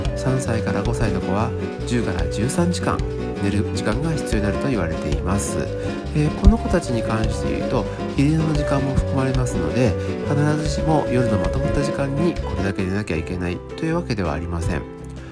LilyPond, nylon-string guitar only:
\new Staff \with { instrumentName = "Nylon-string guitar" } { \time 11/8 \tempo 4 = 156 r8 <fis b d' fis'>8 r8 <fis b d' fis'>8 r8 <fis b d' fis'>8 <fis b d' fis'>8 r8 <fis b d' fis'>8 r8 <fis b d' fis'>8 | r8 <fis b d' fis'>8 r8 <fis b d' fis'>8 r8 <fis b d' fis'>8 <fis b d' fis'>8 r8 <fis b d' fis'>8 r8 <fis b d' fis'>8 | r8 <eis gis cis' eis'>8 r8 <eis gis cis' eis'>8 r8 <eis gis cis' eis'>8 <eis gis cis' eis'>8 r8 <eis gis cis' eis'>8 r8 <eis gis cis' eis'>8 | r8 <eis gis cis' eis'>8 r8 <eis gis cis' eis'>8 r8 <eis gis cis' eis'>8 <eis gis cis' eis'>8 r8 <eis gis cis' eis'>8 r8 <eis gis cis' eis'>8 |
r8 <fis b d' fis'>8 r8 <fis b d' fis'>8 r8 <fis b d' fis'>8 <fis b d' fis'>8 r8 <fis b d' fis'>8 r8 <fis b d' fis'>8 | r8 <eis gis cis' eis'>8 r8 <eis gis cis' eis'>8 r8 <eis gis cis' eis'>8 <eis gis cis' eis'>8 r8 <eis gis cis' eis'>8 r8 <eis gis cis' eis'>8 | }